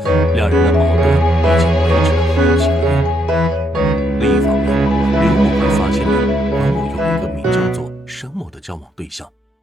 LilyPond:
<<
  \new Staff \with { instrumentName = "Marimba" } { \time 4/4 \key cis \dorian \tempo 4 = 130 b'8 cis''8 gis'8 e''8 cis''8 gis''8 e''8 cis''8 | b'8 cis''8 gis'8 e''8 cis''8 gis''8 e''8 cis''8 | b'8 cis''8 gis'8 e''8 cis''8 gis''8 e''8 cis''8 | b'8 cis''8 gis'8 e''8 cis''8 gis''8 e''8 cis''8 |
cis''8 r2. r8 | }
  \new Staff \with { instrumentName = "Violin section" } { \time 4/4 \key cis \dorian <gis' cis''>1~ | <gis' cis''>2.~ <gis' cis''>8 r8 | <e' b'>1~ | <e' b'>2.~ <e' b'>8 r8 |
r1 | }
  \new Staff \with { instrumentName = "Grand piano" } { \time 4/4 \key cis \dorian cis''8 r8 cis'8 r8 gis'8 r8 b'8 r8 | cis''8 r8 cis'8 r8 gis'8 r8 b'8 r8 | cis''8 r8 cis'8 r8 gis'8 r8 b'8 r8 | cis''8 r8 cis'8 r8 gis'8 r8 b'8 r8 |
fis'8 r2. r8 | }
  \new Staff \with { instrumentName = "Pipe organ" } { \clef bass \time 4/4 \key cis \dorian dis8 r8 b8 r8 cis8 r8 e8 r8 | dis8 r8 b8 r8 cis8 r8 e8 r8 | dis8 r8 b8 r8 cis8 r8 e8 r8 | dis8 r8 b8 r8 cis8 r8 e8 r8 |
fis8 r2. r8 | }
  \new Staff \with { instrumentName = "Cello" } { \clef bass \time 4/4 \key cis \dorian e,1~ | e,1 | cis,1~ | cis,1 |
b,8 r2. r8 | }
>>